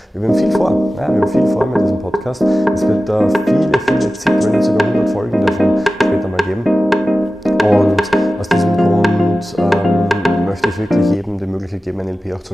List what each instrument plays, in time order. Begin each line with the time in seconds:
0.28 synth keys G3 A#3 C4 D#4, shaker
0.43 shaker
0.54 cross-stick, shaker
0.69 synth keys G3 A#3 C4 D#4, shaker
0.82 shaker
0.96 shaker
1.08 synth keys G3 A#3 C4 D#4
1.22 cross-stick, shaker
1.34 synth keys G3 A#3 C4 D#4, shaker
1.49 shaker
1.61 cross-stick, shaker
1.75 synth keys G3 A#3 C4 D#4, cross-stick, shaker
1.88 shaker
2.02 shaker
2.14 cross-stick
2.28 shaker
2.40 synth keys G3 A#3 C4 D#4, shaker
2.55 shaker
2.66 cross-stick, shaker
2.81 synth keys G3 A#3 C4 D#4, shaker
2.94 shaker
3.08 shaker
3.20 synth keys G3 A#3 C4 D#4
3.35 cross-stick, shaker
3.47 synth keys G3 A#3 C4 D#4, shaker
3.62 shaker
3.74 cross-stick, shaker
3.87 synth keys G3 A#3 C4 D#4, cross-stick, shaker
4.01 shaker
4.14 shaker
4.26 synth keys G3 A#3 C4 D#4, cross-stick
4.41 shaker
4.53 synth keys G3 A#3 C4 D#4
4.80 cross-stick
4.94 synth keys G3 A#3 C4 D#4
5.33 synth keys G3 A#3 C4 D#4
5.47 cross-stick
5.60 synth keys G3 A#3 C4 D#4
5.86 cross-stick
6.00 synth keys G3 A#3 C4 D#4, cross-stick
6.39 cross-stick
6.66 synth keys G3 A#3 C4 D#4
6.92 cross-stick
7.07 synth keys G3 A#3 C4 D#4
7.45 synth keys G3 A#3 C4 D#4
7.60 cross-stick
7.72 synth keys G3 A#3 C4 D#4
7.99 cross-stick
8.13 synth keys G3 A#3 C4 D#4, cross-stick
8.51 synth keys F3 G#3 C4 F4, cross-stick
8.78 synth keys F3 G#3 C4 F4
9.04 cross-stick
9.19 synth keys F3 G#3 C4 F4
9.58 synth keys F3 G#3 C4 F4
9.72 cross-stick
9.84 synth keys F3 G#3 C4 F4
10.11 cross-stick
10.25 synth keys F3 G#3 C4 F4, cross-stick
10.64 cross-stick
10.91 synth keys F3 A#3 C4 D4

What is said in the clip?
Wir haben viel vor, ja, wir haben viel vor mit diesem Podcast. Es wird da viele, viele zig, wenn nicht sogar 100 Folgen davon später mal geben Und aus diesem Grund ähm, möchte ich wirklich jedem die Möglichkeit geben, NLP auch zu